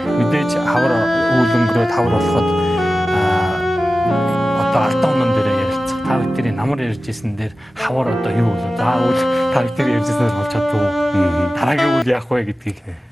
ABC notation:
X:1
M:4/4
L:1/8
Q:"Swing" 1/4=60
K:F
V:1 name="Tenor saxophone"
D E2 F _A _G G F | _D C4 z2 A, | B, C2 D4 E |]
V:2 name="Hollow-body jazz guitar" clef=bass
[F,A,G]4 [F,,_E,A,^C]4 | [B,,F,_A,]4 [_E,G,F]4 | [F,EG]8 |]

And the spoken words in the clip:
мэдээж хавар өвөл өнгөрөөд хавар болоход а одоо алдан онон дээр ярилцах. Та бүхэн намар ярьж исэн дээр хавар одоо юу болов? За үл та бүхэн ярьж ирсэнээр болж чадв. Дараагийн үйл яах вэ гэдгийг